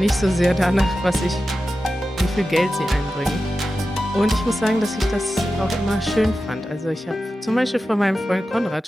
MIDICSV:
0, 0, Header, 1, 8, 480
1, 0, Start_track
1, 0, Key_signature, -3, "minor"
1, 0, Tempo, 703400
1, 66, Time_signature, 6, 3, 24, 8
1, 5972, End_track
2, 0, Start_track
2, 0, Title_t, "Upright piano"
2, 0, Program_c, 0, 0
2, 0, Note_on_c, 0, 82, 103
2, 70, Note_on_c, 0, 79, 84
2, 87, Note_off_c, 0, 82, 0
2, 547, Note_on_c, 0, 82, 109
2, 560, Note_off_c, 0, 79, 0
2, 1261, Note_on_c, 0, 79, 95
2, 1285, Note_off_c, 0, 82, 0
2, 1749, Note_on_c, 0, 83, 93
2, 1754, Note_off_c, 0, 79, 0
2, 2226, Note_on_c, 0, 79, 89
2, 2238, Note_off_c, 0, 83, 0
2, 2706, Note_on_c, 0, 83, 97
2, 2716, Note_off_c, 0, 79, 0
2, 2945, Note_on_c, 0, 84, 87
2, 2949, Note_off_c, 0, 83, 0
2, 3424, Note_on_c, 0, 67, 99
2, 3644, Note_off_c, 0, 67, 0
2, 3663, Note_on_c, 0, 65, 99
2, 3874, Note_off_c, 0, 84, 0
2, 4138, Note_on_c, 0, 63, 88
2, 4155, Note_off_c, 0, 65, 0
2, 4849, Note_on_c, 0, 67, 78
2, 4881, Note_off_c, 0, 63, 0
2, 5308, Note_off_c, 0, 67, 0
2, 5560, Note_on_c, 0, 70, 81
2, 5806, Note_on_c, 0, 72, 76
2, 5819, Note_off_c, 0, 70, 0
2, 5972, Note_off_c, 0, 72, 0
2, 5972, End_track
3, 0, Start_track
3, 0, Title_t, "String section"
3, 0, Program_c, 1, 48
3, 0, Note_on_c, 1, 60, 75
3, 0, Note_on_c, 1, 70, 74
3, 0, Note_on_c, 1, 75, 68
3, 1469, Note_off_c, 1, 60, 0
3, 1470, Note_off_c, 1, 70, 0
3, 1471, Note_off_c, 1, 75, 0
3, 1491, Note_on_c, 1, 79, 90
3, 1492, Note_on_c, 1, 59, 78
3, 1493, Note_on_c, 1, 67, 73
3, 1493, Note_on_c, 1, 74, 75
3, 2919, Note_off_c, 1, 59, 0
3, 2920, Note_off_c, 1, 67, 0
3, 2920, Note_off_c, 1, 74, 0
3, 2945, Note_on_c, 1, 60, 78
3, 2947, Note_on_c, 1, 77, 71
3, 4346, Note_off_c, 1, 79, 0
3, 4368, Note_off_c, 1, 60, 0
3, 4369, Note_off_c, 1, 77, 0
3, 5972, End_track
4, 0, Start_track
4, 0, Title_t, "Steel-string acoustic guitar"
4, 0, Program_c, 2, 25
4, 4621, Note_on_c, 2, 63, 41
4, 5336, Note_off_c, 2, 63, 0
4, 5344, Note_on_c, 2, 63, 43
4, 5568, Note_off_c, 2, 63, 0
4, 5972, End_track
5, 0, Start_track
5, 0, Title_t, "Five-string banjo"
5, 0, Program_c, 3, 105
5, 0, Note_on_c, 3, 70, 74
5, 0, Note_on_c, 3, 72, 77
5, 70, Note_on_c, 3, 60, 81
5, 185, Note_on_c, 3, 63, 76
5, 192, Note_off_c, 3, 70, 0
5, 297, Note_off_c, 3, 60, 0
5, 306, Note_on_c, 3, 60, 73
5, 424, Note_on_c, 3, 70, 75
5, 428, Note_off_c, 3, 72, 0
5, 538, Note_off_c, 3, 60, 0
5, 546, Note_on_c, 3, 60, 68
5, 661, Note_on_c, 3, 72, 68
5, 663, Note_off_c, 3, 63, 0
5, 773, Note_off_c, 3, 60, 0
5, 781, Note_on_c, 3, 60, 90
5, 902, Note_off_c, 3, 70, 0
5, 906, Note_on_c, 3, 63, 74
5, 1017, Note_off_c, 3, 60, 0
5, 1025, Note_on_c, 3, 60, 78
5, 1141, Note_off_c, 3, 72, 0
5, 1143, Note_on_c, 3, 70, 76
5, 1253, Note_off_c, 3, 60, 0
5, 1261, Note_on_c, 3, 60, 73
5, 1378, Note_on_c, 3, 72, 79
5, 1383, Note_off_c, 3, 63, 0
5, 1496, Note_off_c, 3, 70, 0
5, 1499, Note_off_c, 3, 72, 0
5, 1499, Note_on_c, 3, 59, 88
5, 1501, Note_off_c, 3, 60, 0
5, 1630, Note_on_c, 3, 62, 68
5, 1743, Note_off_c, 3, 59, 0
5, 1751, Note_on_c, 3, 59, 73
5, 1863, Note_on_c, 3, 67, 73
5, 1979, Note_off_c, 3, 59, 0
5, 1987, Note_on_c, 3, 59, 71
5, 2104, Note_off_c, 3, 62, 0
5, 2106, Note_on_c, 3, 71, 71
5, 2214, Note_off_c, 3, 59, 0
5, 2223, Note_on_c, 3, 59, 85
5, 2340, Note_off_c, 3, 67, 0
5, 2354, Note_on_c, 3, 62, 71
5, 2468, Note_off_c, 3, 59, 0
5, 2476, Note_on_c, 3, 59, 81
5, 2582, Note_off_c, 3, 71, 0
5, 2586, Note_on_c, 3, 67, 74
5, 2694, Note_off_c, 3, 59, 0
5, 2702, Note_on_c, 3, 59, 76
5, 2826, Note_off_c, 3, 62, 0
5, 2826, Note_on_c, 3, 71, 77
5, 2940, Note_off_c, 3, 59, 0
5, 2942, Note_off_c, 3, 67, 0
5, 2942, Note_off_c, 3, 71, 0
5, 2944, Note_on_c, 3, 56, 91
5, 3065, Note_on_c, 3, 65, 74
5, 3172, Note_off_c, 3, 56, 0
5, 3180, Note_on_c, 3, 56, 73
5, 3303, Note_on_c, 3, 67, 70
5, 3419, Note_off_c, 3, 56, 0
5, 3427, Note_on_c, 3, 56, 67
5, 3541, Note_off_c, 3, 65, 0
5, 3655, Note_off_c, 3, 56, 0
5, 3663, Note_on_c, 3, 56, 83
5, 3780, Note_off_c, 3, 67, 0
5, 3785, Note_on_c, 3, 65, 73
5, 3891, Note_off_c, 3, 56, 0
5, 3899, Note_on_c, 3, 56, 77
5, 4011, Note_on_c, 3, 67, 74
5, 4131, Note_off_c, 3, 56, 0
5, 4139, Note_on_c, 3, 56, 69
5, 4259, Note_on_c, 3, 68, 72
5, 4262, Note_off_c, 3, 65, 0
5, 4375, Note_off_c, 3, 67, 0
5, 4379, Note_off_c, 3, 56, 0
5, 4379, Note_off_c, 3, 68, 0
5, 5972, End_track
6, 0, Start_track
6, 0, Title_t, "Twelve-string acoustic guitar"
6, 0, Program_c, 4, 25
6, 63, Note_on_c, 4, 48, 86
6, 66, Note_on_c, 4, 55, 75
6, 68, Note_on_c, 4, 58, 78
6, 70, Note_on_c, 4, 63, 78
6, 72, Note_on_c, 4, 67, 80
6, 527, Note_off_c, 4, 58, 0
6, 528, Note_off_c, 4, 55, 0
6, 531, Note_on_c, 4, 55, 66
6, 535, Note_on_c, 4, 58, 62
6, 536, Note_off_c, 4, 63, 0
6, 542, Note_off_c, 4, 48, 0
6, 542, Note_off_c, 4, 67, 0
6, 544, Note_on_c, 4, 63, 64
6, 545, Note_on_c, 4, 67, 69
6, 772, Note_off_c, 4, 63, 0
6, 773, Note_off_c, 4, 55, 0
6, 773, Note_off_c, 4, 58, 0
6, 773, Note_off_c, 4, 67, 0
6, 780, Note_on_c, 4, 63, 63
6, 781, Note_on_c, 4, 55, 59
6, 781, Note_on_c, 4, 58, 68
6, 781, Note_on_c, 4, 67, 65
6, 787, Note_on_c, 4, 48, 57
6, 1254, Note_off_c, 4, 67, 0
6, 1257, Note_off_c, 4, 63, 0
6, 1257, Note_on_c, 4, 67, 50
6, 1260, Note_off_c, 4, 58, 0
6, 1263, Note_off_c, 4, 48, 0
6, 1265, Note_on_c, 4, 63, 50
6, 1273, Note_on_c, 4, 58, 45
6, 1498, Note_off_c, 4, 67, 0
6, 1498, Note_on_c, 4, 43, 85
6, 1500, Note_off_c, 4, 55, 0
6, 1503, Note_off_c, 4, 58, 0
6, 1503, Note_off_c, 4, 63, 0
6, 1503, Note_on_c, 4, 55, 86
6, 1504, Note_on_c, 4, 50, 82
6, 1506, Note_on_c, 4, 59, 90
6, 1507, Note_on_c, 4, 67, 91
6, 1510, Note_on_c, 4, 62, 85
6, 1974, Note_off_c, 4, 59, 0
6, 1977, Note_off_c, 4, 55, 0
6, 1979, Note_off_c, 4, 43, 0
6, 1980, Note_on_c, 4, 55, 60
6, 1981, Note_off_c, 4, 50, 0
6, 1981, Note_off_c, 4, 62, 0
6, 1982, Note_on_c, 4, 59, 69
6, 1989, Note_off_c, 4, 67, 0
6, 1989, Note_on_c, 4, 62, 66
6, 1991, Note_on_c, 4, 67, 67
6, 2213, Note_off_c, 4, 67, 0
6, 2216, Note_off_c, 4, 62, 0
6, 2218, Note_off_c, 4, 59, 0
6, 2219, Note_off_c, 4, 55, 0
6, 2222, Note_on_c, 4, 67, 68
6, 2225, Note_on_c, 4, 62, 67
6, 2226, Note_on_c, 4, 59, 66
6, 2229, Note_on_c, 4, 50, 64
6, 2232, Note_on_c, 4, 55, 63
6, 2234, Note_on_c, 4, 43, 59
6, 2698, Note_off_c, 4, 62, 0
6, 2702, Note_off_c, 4, 59, 0
6, 2702, Note_off_c, 4, 67, 0
6, 2703, Note_off_c, 4, 50, 0
6, 2704, Note_on_c, 4, 67, 56
6, 2706, Note_off_c, 4, 43, 0
6, 2706, Note_on_c, 4, 62, 48
6, 2711, Note_off_c, 4, 55, 0
6, 2713, Note_on_c, 4, 59, 45
6, 2714, Note_on_c, 4, 55, 44
6, 2941, Note_off_c, 4, 67, 0
6, 2942, Note_off_c, 4, 62, 0
6, 2944, Note_off_c, 4, 55, 0
6, 2945, Note_off_c, 4, 59, 0
6, 2946, Note_on_c, 4, 53, 76
6, 2946, Note_on_c, 4, 56, 83
6, 2948, Note_on_c, 4, 60, 85
6, 2949, Note_on_c, 4, 65, 80
6, 2954, Note_on_c, 4, 67, 83
6, 3409, Note_off_c, 4, 56, 0
6, 3417, Note_off_c, 4, 60, 0
6, 3418, Note_on_c, 4, 56, 61
6, 3420, Note_off_c, 4, 65, 0
6, 3421, Note_off_c, 4, 67, 0
6, 3422, Note_off_c, 4, 53, 0
6, 3425, Note_on_c, 4, 60, 63
6, 3428, Note_on_c, 4, 65, 66
6, 3429, Note_on_c, 4, 67, 76
6, 3655, Note_off_c, 4, 67, 0
6, 3658, Note_off_c, 4, 56, 0
6, 3660, Note_off_c, 4, 65, 0
6, 3661, Note_off_c, 4, 60, 0
6, 3664, Note_on_c, 4, 67, 71
6, 3668, Note_on_c, 4, 65, 67
6, 3670, Note_on_c, 4, 56, 72
6, 3671, Note_on_c, 4, 60, 65
6, 3673, Note_on_c, 4, 53, 63
6, 4126, Note_off_c, 4, 67, 0
6, 4134, Note_on_c, 4, 67, 54
6, 4135, Note_off_c, 4, 65, 0
6, 4139, Note_off_c, 4, 60, 0
6, 4144, Note_off_c, 4, 56, 0
6, 4144, Note_on_c, 4, 65, 53
6, 4146, Note_off_c, 4, 53, 0
6, 4147, Note_on_c, 4, 60, 48
6, 4372, Note_off_c, 4, 60, 0
6, 4374, Note_on_c, 4, 48, 57
6, 4374, Note_on_c, 4, 55, 64
6, 4375, Note_off_c, 4, 67, 0
6, 4375, Note_on_c, 4, 58, 60
6, 4376, Note_off_c, 4, 65, 0
6, 4379, Note_on_c, 4, 63, 62
6, 4383, Note_on_c, 4, 67, 70
6, 4490, Note_off_c, 4, 67, 0
6, 4491, Note_off_c, 4, 63, 0
6, 4497, Note_off_c, 4, 48, 0
6, 4497, Note_off_c, 4, 55, 0
6, 4497, Note_off_c, 4, 58, 0
6, 4498, Note_on_c, 4, 67, 46
6, 4499, Note_on_c, 4, 63, 35
6, 4508, Note_on_c, 4, 58, 33
6, 4727, Note_off_c, 4, 67, 0
6, 4732, Note_off_c, 4, 63, 0
6, 4735, Note_on_c, 4, 67, 46
6, 4738, Note_off_c, 4, 58, 0
6, 4741, Note_on_c, 4, 63, 42
6, 4747, Note_on_c, 4, 58, 36
6, 4852, Note_off_c, 4, 58, 0
6, 4855, Note_off_c, 4, 63, 0
6, 4857, Note_off_c, 4, 67, 0
6, 4858, Note_on_c, 4, 55, 45
6, 4860, Note_on_c, 4, 58, 47
6, 4863, Note_on_c, 4, 63, 49
6, 4872, Note_on_c, 4, 67, 51
6, 5090, Note_off_c, 4, 55, 0
6, 5093, Note_off_c, 4, 58, 0
6, 5094, Note_off_c, 4, 63, 0
6, 5095, Note_off_c, 4, 67, 0
6, 5097, Note_on_c, 4, 48, 61
6, 5099, Note_on_c, 4, 55, 62
6, 5101, Note_on_c, 4, 58, 60
6, 5102, Note_on_c, 4, 63, 61
6, 5103, Note_on_c, 4, 67, 68
6, 5199, Note_off_c, 4, 67, 0
6, 5207, Note_on_c, 4, 67, 43
6, 5208, Note_off_c, 4, 63, 0
6, 5216, Note_off_c, 4, 58, 0
6, 5216, Note_on_c, 4, 63, 33
6, 5219, Note_off_c, 4, 48, 0
6, 5219, Note_off_c, 4, 55, 0
6, 5224, Note_on_c, 4, 58, 31
6, 5449, Note_off_c, 4, 67, 0
6, 5454, Note_off_c, 4, 63, 0
6, 5457, Note_on_c, 4, 67, 41
6, 5460, Note_off_c, 4, 58, 0
6, 5462, Note_on_c, 4, 63, 35
6, 5468, Note_on_c, 4, 58, 33
6, 5570, Note_off_c, 4, 58, 0
6, 5575, Note_on_c, 4, 55, 44
6, 5578, Note_off_c, 4, 63, 0
6, 5578, Note_on_c, 4, 58, 46
6, 5579, Note_off_c, 4, 67, 0
6, 5586, Note_on_c, 4, 63, 50
6, 5587, Note_on_c, 4, 67, 51
6, 5812, Note_off_c, 4, 55, 0
6, 5813, Note_off_c, 4, 58, 0
6, 5814, Note_off_c, 4, 63, 0
6, 5815, Note_off_c, 4, 67, 0
6, 5818, Note_on_c, 4, 48, 54
6, 5820, Note_on_c, 4, 55, 59
6, 5821, Note_on_c, 4, 58, 62
6, 5822, Note_on_c, 4, 63, 64
6, 5823, Note_on_c, 4, 67, 70
6, 5927, Note_off_c, 4, 67, 0
6, 5932, Note_off_c, 4, 63, 0
6, 5935, Note_on_c, 4, 67, 41
6, 5939, Note_off_c, 4, 58, 0
6, 5940, Note_off_c, 4, 48, 0
6, 5940, Note_on_c, 4, 63, 43
6, 5941, Note_off_c, 4, 55, 0
6, 5947, Note_on_c, 4, 58, 36
6, 5972, Note_off_c, 4, 58, 0
6, 5972, Note_off_c, 4, 63, 0
6, 5972, Note_off_c, 4, 67, 0
6, 5972, End_track
7, 0, Start_track
7, 0, Title_t, "Fingered electric bass"
7, 0, Program_c, 5, 33
7, 65, Note_on_c, 5, 36, 98
7, 755, Note_off_c, 5, 36, 0
7, 778, Note_on_c, 5, 36, 106
7, 1506, Note_off_c, 5, 36, 0
7, 1506, Note_on_c, 5, 31, 95
7, 2194, Note_off_c, 5, 31, 0
7, 2220, Note_on_c, 5, 31, 101
7, 2941, Note_off_c, 5, 31, 0
7, 2941, Note_on_c, 5, 29, 95
7, 3632, Note_off_c, 5, 29, 0
7, 3665, Note_on_c, 5, 29, 98
7, 4355, Note_off_c, 5, 29, 0
7, 5972, End_track
8, 0, Start_track
8, 0, Title_t, "Drums"
8, 56, Note_on_c, 9, 82, 96
8, 60, Note_on_c, 9, 51, 75
8, 64, Note_on_c, 9, 36, 100
8, 64, Note_on_c, 9, 39, 88
8, 124, Note_off_c, 9, 82, 0
8, 128, Note_off_c, 9, 51, 0
8, 132, Note_off_c, 9, 36, 0
8, 133, Note_off_c, 9, 39, 0
8, 185, Note_on_c, 9, 39, 27
8, 253, Note_off_c, 9, 39, 0
8, 300, Note_on_c, 9, 51, 61
8, 304, Note_on_c, 9, 82, 28
8, 368, Note_off_c, 9, 51, 0
8, 372, Note_off_c, 9, 82, 0
8, 419, Note_on_c, 9, 82, 73
8, 488, Note_off_c, 9, 82, 0
8, 540, Note_on_c, 9, 51, 59
8, 542, Note_on_c, 9, 36, 77
8, 609, Note_off_c, 9, 51, 0
8, 611, Note_off_c, 9, 36, 0
8, 661, Note_on_c, 9, 82, 27
8, 729, Note_off_c, 9, 82, 0
8, 781, Note_on_c, 9, 38, 109
8, 781, Note_on_c, 9, 51, 79
8, 781, Note_on_c, 9, 82, 95
8, 849, Note_off_c, 9, 82, 0
8, 850, Note_off_c, 9, 38, 0
8, 850, Note_off_c, 9, 51, 0
8, 1015, Note_on_c, 9, 39, 98
8, 1022, Note_on_c, 9, 51, 60
8, 1083, Note_off_c, 9, 39, 0
8, 1090, Note_off_c, 9, 51, 0
8, 1144, Note_on_c, 9, 82, 68
8, 1212, Note_off_c, 9, 82, 0
8, 1269, Note_on_c, 9, 51, 62
8, 1337, Note_off_c, 9, 51, 0
8, 1492, Note_on_c, 9, 39, 100
8, 1498, Note_on_c, 9, 51, 76
8, 1499, Note_on_c, 9, 82, 95
8, 1504, Note_on_c, 9, 36, 116
8, 1560, Note_off_c, 9, 39, 0
8, 1566, Note_off_c, 9, 51, 0
8, 1567, Note_off_c, 9, 82, 0
8, 1572, Note_off_c, 9, 36, 0
8, 1615, Note_on_c, 9, 39, 29
8, 1683, Note_off_c, 9, 39, 0
8, 1741, Note_on_c, 9, 82, 29
8, 1747, Note_on_c, 9, 51, 61
8, 1809, Note_off_c, 9, 82, 0
8, 1816, Note_off_c, 9, 51, 0
8, 1859, Note_on_c, 9, 82, 69
8, 1928, Note_off_c, 9, 82, 0
8, 1974, Note_on_c, 9, 39, 105
8, 1987, Note_on_c, 9, 36, 78
8, 1989, Note_on_c, 9, 51, 62
8, 2042, Note_off_c, 9, 39, 0
8, 2055, Note_off_c, 9, 36, 0
8, 2058, Note_off_c, 9, 51, 0
8, 2222, Note_on_c, 9, 82, 101
8, 2231, Note_on_c, 9, 38, 110
8, 2231, Note_on_c, 9, 51, 84
8, 2291, Note_off_c, 9, 82, 0
8, 2300, Note_off_c, 9, 38, 0
8, 2300, Note_off_c, 9, 51, 0
8, 2457, Note_on_c, 9, 39, 109
8, 2468, Note_on_c, 9, 51, 65
8, 2525, Note_off_c, 9, 39, 0
8, 2536, Note_off_c, 9, 51, 0
8, 2585, Note_on_c, 9, 82, 74
8, 2653, Note_off_c, 9, 82, 0
8, 2704, Note_on_c, 9, 51, 67
8, 2772, Note_off_c, 9, 51, 0
8, 2933, Note_on_c, 9, 39, 109
8, 2938, Note_on_c, 9, 51, 84
8, 2942, Note_on_c, 9, 36, 105
8, 2945, Note_on_c, 9, 82, 103
8, 3001, Note_off_c, 9, 39, 0
8, 3007, Note_off_c, 9, 51, 0
8, 3010, Note_off_c, 9, 36, 0
8, 3013, Note_off_c, 9, 82, 0
8, 3056, Note_on_c, 9, 39, 30
8, 3124, Note_off_c, 9, 39, 0
8, 3183, Note_on_c, 9, 39, 33
8, 3183, Note_on_c, 9, 51, 67
8, 3251, Note_off_c, 9, 39, 0
8, 3251, Note_off_c, 9, 51, 0
8, 3305, Note_on_c, 9, 82, 69
8, 3374, Note_off_c, 9, 82, 0
8, 3420, Note_on_c, 9, 39, 99
8, 3423, Note_on_c, 9, 36, 79
8, 3424, Note_on_c, 9, 51, 65
8, 3430, Note_on_c, 9, 82, 31
8, 3488, Note_off_c, 9, 39, 0
8, 3491, Note_off_c, 9, 36, 0
8, 3492, Note_off_c, 9, 51, 0
8, 3498, Note_off_c, 9, 82, 0
8, 3666, Note_on_c, 9, 38, 112
8, 3666, Note_on_c, 9, 51, 92
8, 3666, Note_on_c, 9, 82, 101
8, 3734, Note_off_c, 9, 38, 0
8, 3734, Note_off_c, 9, 51, 0
8, 3735, Note_off_c, 9, 82, 0
8, 3897, Note_on_c, 9, 39, 102
8, 3904, Note_on_c, 9, 51, 67
8, 3965, Note_off_c, 9, 39, 0
8, 3972, Note_off_c, 9, 51, 0
8, 4015, Note_on_c, 9, 39, 31
8, 4028, Note_on_c, 9, 82, 71
8, 4083, Note_off_c, 9, 39, 0
8, 4096, Note_off_c, 9, 82, 0
8, 4145, Note_on_c, 9, 38, 61
8, 4214, Note_off_c, 9, 38, 0
8, 4262, Note_on_c, 9, 43, 87
8, 4268, Note_on_c, 9, 82, 27
8, 4330, Note_off_c, 9, 43, 0
8, 4337, Note_off_c, 9, 82, 0
8, 5972, End_track
0, 0, End_of_file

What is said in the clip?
nicht so sehr danach, was ich, wie viel Geld sie einbringen. Hm. Und ich muss sagen, dass ich das auch immer schön fand. Also ich habe zum Beispiel von meinem Freund Konrad